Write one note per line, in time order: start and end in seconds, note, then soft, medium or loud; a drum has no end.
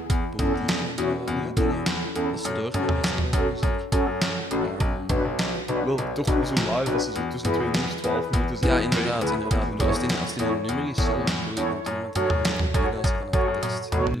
0.10 0.21 E2 medium
0.10 kick loud
0.10 closed hi-hat medium
0.39 0.50 E2 medium
0.39 0.53 C#4 medium
0.39 0.53 E4 medium
0.39 0.53 A4 medium
0.39 kick medium
0.39 closed hi-hat medium
0.39 mid tom medium
0.54 0.65 E2 medium
0.68 0.80 E2 medium
0.68 snare loud
0.68 closed hi-hat medium
0.98 1.09 E2 loud
0.98 1.12 C#4 medium
0.98 1.12 E4 medium
0.98 1.12 F#4 loud
0.98 closed hi-hat medium
1.27 1.38 E2 loud
1.27 closed hi-hat medium
1.57 1.68 E2 medium
1.57 1.71 C#4 medium
1.57 1.71 E4 medium
1.57 1.71 A4 loud
1.57 kick medium
1.57 closed hi-hat medium
1.72 1.83 E2 medium
1.86 1.97 E2 loud
1.86 snare loud
1.86 closed hi-hat medium
2.16 2.27 E2 medium
2.16 2.30 C#4 medium
2.16 2.30 E4 medium
2.16 2.30 A4 loud
2.16 closed hi-hat medium
2.45 2.56 F#2 loud
2.45 closed hi-hat medium
2.74 2.86 F#2 loud
2.74 2.88 C#4 medium
2.74 2.88 F#4 medium
2.74 2.88 A4 loud
2.74 closed hi-hat medium
2.74 mid tom medium
2.89 3.00 F#2 medium
2.89 mid tom loud
3.04 3.15 F#2 loud
3.04 snare loud
3.04 closed hi-hat medium
3.18 mid tom medium
3.33 3.44 F#2 loud
3.33 3.47 C#4 medium
3.33 3.47 F#4 medium
3.33 3.47 A4 loud
3.33 kick medium
3.33 closed hi-hat medium
3.63 3.74 F#2 loud
3.63 kick medium
3.63 closed hi-hat medium
3.92 4.03 F#2 medium
3.92 4.06 C#4 medium
3.92 4.06 F#4 medium
3.92 4.06 A4 medium
3.92 kick medium
3.92 closed hi-hat medium
4.07 4.18 F#2 medium
4.21 4.33 F#2 loud
4.21 snare loud
4.21 closed hi-hat medium
4.51 4.62 A1 medium
4.51 4.65 C#4 medium
4.51 4.65 F#4 medium
4.51 4.65 A4 medium
4.51 closed hi-hat medium
4.80 4.91 B1 loud
4.80 kick loud
4.80 closed hi-hat medium
5.09 5.21 B1 medium
5.09 5.24 D4 medium
5.09 5.24 F#4 medium
5.09 5.24 B4 medium
5.09 kick medium
5.09 closed hi-hat medium
5.09 mid tom medium
5.25 5.36 B1 medium
5.39 5.50 B1 loud
5.39 snare loud
5.39 closed hi-hat medium
5.68 5.80 B1 loud
5.68 5.83 D4 medium
5.68 5.83 F#4 medium
5.68 5.83 B4 loud
5.68 closed hi-hat medium
5.98 6.09 B1 loud
5.98 closed hi-hat medium
6.27 6.38 B1 medium
6.27 6.41 D4 medium
6.27 6.41 F#4 medium
6.27 6.41 B4 medium
6.27 kick medium
6.27 closed hi-hat medium
6.42 6.53 B1 medium
6.57 6.68 B1 loud
6.57 snare loud
6.57 closed hi-hat medium
6.86 6.97 B1 medium
6.86 7.00 D4 medium
6.86 7.00 F#4 medium
6.86 7.00 B4 loud
6.86 closed hi-hat medium
7.16 7.27 E2 loud
7.16 closed hi-hat medium
7.45 7.56 E2 medium
7.45 7.59 E4 medium
7.45 7.59 G#4 medium
7.45 7.59 B4 medium
7.45 closed hi-hat medium
7.45 mid tom medium
7.60 7.71 E2 loud
7.74 7.86 E2 medium
7.74 snare loud
7.74 closed hi-hat medium
8.04 8.15 E2 medium
8.04 8.18 E4 medium
8.04 8.18 G#4 medium
8.04 8.18 B4 loud
8.04 closed hi-hat medium
8.33 8.44 E2 loud
8.33 kick loud
8.33 closed hi-hat medium
8.62 8.74 E2 medium
8.62 8.76 E4 medium
8.62 8.76 G#4 medium
8.62 8.76 B4 loud
8.62 kick medium
8.62 closed hi-hat medium
8.77 8.88 E2 medium
8.92 9.03 E2 loud
8.92 snare loud
8.92 closed hi-hat medium
9.21 9.33 D2 loud
9.21 9.35 E4 medium
9.21 9.35 G#4 medium
9.21 9.35 B4 loud
9.21 closed hi-hat medium
9.51 9.62 E2 medium
9.51 kick loud
9.51 closed hi-hat medium
9.80 9.91 E2 medium
9.80 9.94 E4 medium
9.80 9.94 A4 medium
9.80 9.94 C#5 loud
9.80 kick medium
9.80 closed hi-hat medium
9.80 mid tom medium
9.95 10.06 E2 medium
10.09 10.21 E2 medium
10.09 snare loud
10.09 closed hi-hat medium
10.39 10.50 E2 loud
10.39 10.53 E4 medium
10.39 10.53 A4 medium
10.39 10.53 C#5 loud
10.39 closed hi-hat medium
10.69 10.80 E2 loud
10.69 closed hi-hat medium
10.98 11.09 E2 loud
10.98 11.12 E4 medium
10.98 11.12 A4 medium
10.98 11.12 C#5 medium
10.98 kick medium
10.98 closed hi-hat medium
11.13 11.24 E2 medium
11.27 11.39 E2 loud
11.27 snare loud
11.27 closed hi-hat medium
11.57 11.68 E2 medium
11.57 11.71 E4 medium
11.57 11.71 A4 medium
11.57 11.71 C#5 loud
11.57 closed hi-hat medium
11.86 11.97 F#2 loud
11.86 closed hi-hat medium
12.15 12.27 F#2 medium
12.15 12.30 F#4 medium
12.15 12.30 A4 medium
12.15 12.30 C#5 loud
12.15 closed hi-hat medium
12.15 mid tom medium
12.30 12.41 F#2 medium
12.30 mid tom medium
12.45 12.56 F#2 medium
12.45 snare loud
12.45 closed hi-hat medium
12.59 mid tom medium
12.74 12.85 F#2 loud
12.74 12.88 F#4 medium
12.74 12.88 A4 medium
12.74 12.89 C#5 loud
12.74 kick medium
12.74 closed hi-hat medium
13.04 13.15 F#2 loud
13.04 kick medium
13.04 closed hi-hat medium
13.33 13.44 F#2 medium
13.33 13.47 F#4 medium
13.33 13.47 A4 medium
13.33 13.47 C#5 loud
13.33 kick medium
13.33 closed hi-hat medium
13.48 13.59 F#2 medium
13.63 13.74 F#2 medium
13.63 closed hi-hat medium
13.63 high tom medium
13.92 14.03 A1 medium
13.92 14.06 F#4 medium
13.92 14.06 A4 medium
13.92 14.06 C#5 medium
13.92 closed hi-hat medium
13.92 mid tom medium
14.07 floor tom medium